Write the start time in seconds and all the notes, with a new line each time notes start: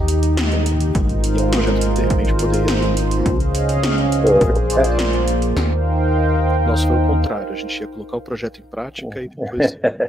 Already playing: D#2 D#4 G4
0.08 closed hi-hat
0.23 closed hi-hat
0.37 snare, closed hi-hat
0.52 closed hi-hat
0.66 closed hi-hat
0.80 closed hi-hat
0.95 G#1 G#3 F4 A#4 C5, kick, closed hi-hat
1.09 closed hi-hat
1.24 closed hi-hat
1.38 closed hi-hat
1.53 snare, closed hi-hat
1.67 closed hi-hat
1.81 closed hi-hat
1.96 closed hi-hat
2.10 kick, closed hi-hat
2.25 closed hi-hat
2.39 closed hi-hat
2.54 closed hi-hat
2.68 snare, closed hi-hat
2.83 closed hi-hat
2.97 closed hi-hat
3.11 closed hi-hat
3.26 C#2 C#4 G#4 D#5 F5, kick, closed hi-hat
3.40 closed hi-hat
3.55 closed hi-hat
3.69 closed hi-hat
3.83 snare, closed hi-hat
3.98 closed hi-hat
4.12 closed hi-hat
4.27 closed hi-hat
4.41 A#1 A#3 F4 C5 D5, kick, closed hi-hat
4.55 closed hi-hat
4.70 closed hi-hat
4.84 closed hi-hat
4.99 snare, closed hi-hat
5.13 closed hi-hat
5.28 closed hi-hat
5.42 closed hi-hat
5.56 D#2 D#4 A#4 C5 F5 G5, snare